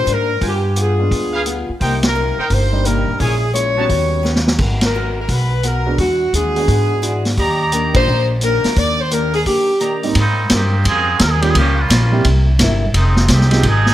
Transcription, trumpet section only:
0.41 F4 B4 G5 G#5
1.33 F4 G#4 B4 F5
1.80 D#4 A#4 C5 G5
2.39 D#4 A#4 C5 G5
3.20 E4 A#4 C#5 G#5
3.77 D#4 B4 C#5 A5
7.38 G4 D5 D#5 A#5
9.80 G4 D5 D#5 A#5

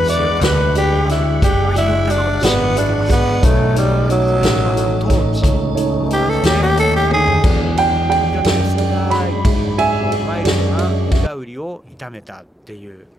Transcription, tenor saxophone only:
0.10 D5
0.44 B4
0.78 G4
1.11 E4
1.44 G4
1.78 E4
2.11 D4
2.44 B3
2.78 D4
3.12 B3
3.45 A3
3.78 G3
4.12 F#3
6.13 G4
6.30 A4
6.46 G4
6.63 G4
6.80 A4
6.97 G4
7.14 G#4

